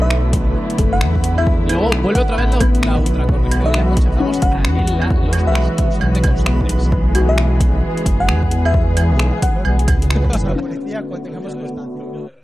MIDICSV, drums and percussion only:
0, 0, Header, 1, 2, 480
1, 0, Start_track
1, 0, Tempo, 454545
1, 1551, Time_signature, 4, 2, 24, 8
1, 12989, End_track
2, 0, Start_track
2, 0, Title_t, "Drums"
2, 110, Note_on_c, 9, 26, 109
2, 216, Note_off_c, 9, 26, 0
2, 350, Note_on_c, 9, 36, 111
2, 350, Note_on_c, 9, 42, 61
2, 455, Note_off_c, 9, 42, 0
2, 456, Note_off_c, 9, 36, 0
2, 739, Note_on_c, 9, 42, 32
2, 828, Note_off_c, 9, 42, 0
2, 828, Note_on_c, 9, 42, 55
2, 830, Note_on_c, 9, 36, 112
2, 934, Note_off_c, 9, 42, 0
2, 936, Note_off_c, 9, 36, 0
2, 1067, Note_on_c, 9, 26, 111
2, 1173, Note_off_c, 9, 26, 0
2, 1219, Note_on_c, 9, 36, 66
2, 1307, Note_on_c, 9, 42, 56
2, 1324, Note_off_c, 9, 36, 0
2, 1412, Note_off_c, 9, 42, 0
2, 1456, Note_on_c, 9, 75, 60
2, 1550, Note_on_c, 9, 36, 124
2, 1562, Note_off_c, 9, 75, 0
2, 1656, Note_off_c, 9, 36, 0
2, 1788, Note_on_c, 9, 42, 53
2, 1788, Note_on_c, 9, 75, 63
2, 1894, Note_off_c, 9, 42, 0
2, 1894, Note_off_c, 9, 75, 0
2, 2030, Note_on_c, 9, 26, 108
2, 2135, Note_off_c, 9, 26, 0
2, 2271, Note_on_c, 9, 36, 107
2, 2271, Note_on_c, 9, 42, 57
2, 2377, Note_off_c, 9, 36, 0
2, 2377, Note_off_c, 9, 42, 0
2, 2513, Note_on_c, 9, 75, 64
2, 2619, Note_off_c, 9, 75, 0
2, 2660, Note_on_c, 9, 42, 31
2, 2751, Note_off_c, 9, 42, 0
2, 2751, Note_on_c, 9, 42, 55
2, 2751, Note_on_c, 9, 75, 57
2, 2752, Note_on_c, 9, 36, 107
2, 2856, Note_off_c, 9, 42, 0
2, 2856, Note_off_c, 9, 75, 0
2, 2857, Note_off_c, 9, 36, 0
2, 2901, Note_on_c, 9, 42, 31
2, 2987, Note_on_c, 9, 26, 107
2, 3007, Note_off_c, 9, 42, 0
2, 3093, Note_off_c, 9, 26, 0
2, 3141, Note_on_c, 9, 36, 62
2, 3233, Note_on_c, 9, 42, 55
2, 3247, Note_off_c, 9, 36, 0
2, 3338, Note_off_c, 9, 42, 0
2, 3472, Note_on_c, 9, 36, 124
2, 3578, Note_off_c, 9, 36, 0
2, 3711, Note_on_c, 9, 42, 55
2, 3711, Note_on_c, 9, 75, 65
2, 3817, Note_off_c, 9, 42, 0
2, 3817, Note_off_c, 9, 75, 0
2, 3950, Note_on_c, 9, 26, 106
2, 4056, Note_off_c, 9, 26, 0
2, 4190, Note_on_c, 9, 42, 56
2, 4192, Note_on_c, 9, 36, 106
2, 4296, Note_off_c, 9, 42, 0
2, 4297, Note_off_c, 9, 36, 0
2, 4579, Note_on_c, 9, 42, 29
2, 4668, Note_off_c, 9, 42, 0
2, 4668, Note_on_c, 9, 42, 54
2, 4671, Note_on_c, 9, 36, 111
2, 4773, Note_off_c, 9, 42, 0
2, 4777, Note_off_c, 9, 36, 0
2, 4907, Note_on_c, 9, 26, 105
2, 5012, Note_off_c, 9, 26, 0
2, 5060, Note_on_c, 9, 36, 61
2, 5147, Note_on_c, 9, 42, 52
2, 5165, Note_off_c, 9, 36, 0
2, 5253, Note_off_c, 9, 42, 0
2, 5296, Note_on_c, 9, 75, 58
2, 5391, Note_on_c, 9, 36, 122
2, 5402, Note_off_c, 9, 75, 0
2, 5496, Note_off_c, 9, 36, 0
2, 5625, Note_on_c, 9, 42, 55
2, 5625, Note_on_c, 9, 75, 68
2, 5731, Note_off_c, 9, 42, 0
2, 5731, Note_off_c, 9, 75, 0
2, 5865, Note_on_c, 9, 26, 101
2, 5970, Note_off_c, 9, 26, 0
2, 6105, Note_on_c, 9, 42, 57
2, 6110, Note_on_c, 9, 36, 105
2, 6211, Note_off_c, 9, 42, 0
2, 6216, Note_off_c, 9, 36, 0
2, 6346, Note_on_c, 9, 75, 70
2, 6452, Note_off_c, 9, 75, 0
2, 6493, Note_on_c, 9, 42, 29
2, 6585, Note_off_c, 9, 42, 0
2, 6585, Note_on_c, 9, 42, 52
2, 6585, Note_on_c, 9, 75, 59
2, 6590, Note_on_c, 9, 36, 101
2, 6691, Note_off_c, 9, 42, 0
2, 6691, Note_off_c, 9, 75, 0
2, 6696, Note_off_c, 9, 36, 0
2, 6824, Note_on_c, 9, 26, 101
2, 6930, Note_off_c, 9, 26, 0
2, 6978, Note_on_c, 9, 36, 62
2, 7067, Note_on_c, 9, 42, 53
2, 7084, Note_off_c, 9, 36, 0
2, 7173, Note_off_c, 9, 42, 0
2, 7310, Note_on_c, 9, 36, 118
2, 7415, Note_off_c, 9, 36, 0
2, 7549, Note_on_c, 9, 42, 56
2, 7549, Note_on_c, 9, 75, 69
2, 7655, Note_off_c, 9, 42, 0
2, 7655, Note_off_c, 9, 75, 0
2, 7791, Note_on_c, 9, 26, 101
2, 7897, Note_off_c, 9, 26, 0
2, 8030, Note_on_c, 9, 36, 104
2, 8032, Note_on_c, 9, 42, 57
2, 8135, Note_off_c, 9, 36, 0
2, 8138, Note_off_c, 9, 42, 0
2, 8421, Note_on_c, 9, 42, 30
2, 8510, Note_on_c, 9, 36, 101
2, 8513, Note_off_c, 9, 42, 0
2, 8513, Note_on_c, 9, 42, 57
2, 8615, Note_off_c, 9, 36, 0
2, 8619, Note_off_c, 9, 42, 0
2, 8751, Note_on_c, 9, 26, 108
2, 8856, Note_off_c, 9, 26, 0
2, 8900, Note_on_c, 9, 36, 57
2, 8991, Note_on_c, 9, 42, 53
2, 9005, Note_off_c, 9, 36, 0
2, 9096, Note_off_c, 9, 42, 0
2, 9138, Note_on_c, 9, 75, 62
2, 9231, Note_on_c, 9, 36, 115
2, 9244, Note_off_c, 9, 75, 0
2, 9337, Note_off_c, 9, 36, 0
2, 9470, Note_on_c, 9, 42, 58
2, 9470, Note_on_c, 9, 75, 69
2, 9576, Note_off_c, 9, 42, 0
2, 9576, Note_off_c, 9, 75, 0
2, 9710, Note_on_c, 9, 26, 104
2, 9815, Note_off_c, 9, 26, 0
2, 9951, Note_on_c, 9, 36, 100
2, 9952, Note_on_c, 9, 42, 56
2, 10057, Note_off_c, 9, 36, 0
2, 10057, Note_off_c, 9, 42, 0
2, 10190, Note_on_c, 9, 75, 71
2, 10295, Note_off_c, 9, 75, 0
2, 10341, Note_on_c, 9, 42, 33
2, 10431, Note_on_c, 9, 36, 101
2, 10432, Note_off_c, 9, 42, 0
2, 10432, Note_on_c, 9, 42, 57
2, 10432, Note_on_c, 9, 75, 67
2, 10536, Note_off_c, 9, 36, 0
2, 10538, Note_off_c, 9, 42, 0
2, 10538, Note_off_c, 9, 75, 0
2, 10583, Note_on_c, 9, 42, 33
2, 10671, Note_on_c, 9, 26, 101
2, 10688, Note_off_c, 9, 42, 0
2, 10776, Note_off_c, 9, 26, 0
2, 10819, Note_on_c, 9, 36, 61
2, 10911, Note_on_c, 9, 42, 57
2, 10925, Note_off_c, 9, 36, 0
2, 11016, Note_off_c, 9, 42, 0
2, 12989, End_track
0, 0, End_of_file